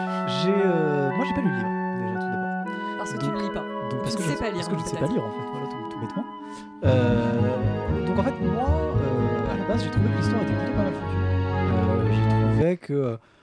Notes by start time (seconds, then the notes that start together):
Already playing: F#3 F#4 A5
0.06 E5
0.59 F#5
1.11 B5
1.29 A5
1.45 G5
1.63 A5
2.15 F#5
2.64 G#3 E4 B4 B5
3.16 E4 E5 B5
3.34 C#5
3.51 B4
3.69 C#5
4.19 E4 B4 B5
4.38 A4
4.55 G#4
4.73 E4 G#4 B5
5.26 B3
5.78 E4
5.96 D4
6.13 C#4
6.31 D4
6.84 G#1 G#2 B3 D#4 A#4 A#5
7.10 G#1 G#2 B3 D#4 A#5
7.37 G#1 G#2 B3 D#4 G#4 A#5
7.55 F#4
7.63 G#1 G#2 B3 D#4 A#5
7.73 G#4
7.88 D#2 F#3 A#3 F#4 A#4 A#5
8.15 D#2 A#3 F#4 A#5
8.41 D#2 A#3 F#4 G#4 A#5
8.60 F#4
8.67 D#2 A#3 F#4 A#5
8.77 F#4
8.93 G#1 G#2 B3 D#4 G#4 A#5
9.19 G#1 G#2 B3 D#4 A#5
9.45 G#1 G#2 B3 D#4 A#5
9.70 G#1 G#2 B3 D#4 A#5
9.97 G#1 G#2 C#4 E4 G#4 G#5
10.23 G#1 G#2 C#4 E4 G#5
10.48 G#1 G#2 C#4 E4 G#5
10.74 G#1 G#2 C#4 E4 G#5
10.99 F#1 F#2 C#4 F#4 A#4 A#5
11.51 F#1 F#2 G#4
11.70 F#4
11.87 G#4
12.03 A1 A2 C#4 E4 A4 A5
12.55 C#4 E4 A4 A5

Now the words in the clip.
j'ai, euh, moi, j'ai pas lu le livre déjà tout d'abord. Parce que tu ne lis pas. Donc parce tu que ne je, sais pas lire, Parce que je même, ne sais pas lire en fait, voilà tout, tout bêtement. Euh, donc en fait, moi, euh, à la base, j'ai trouvé que l'histoire était plutôt pas mal foutue. Euh, j'ai trouvé que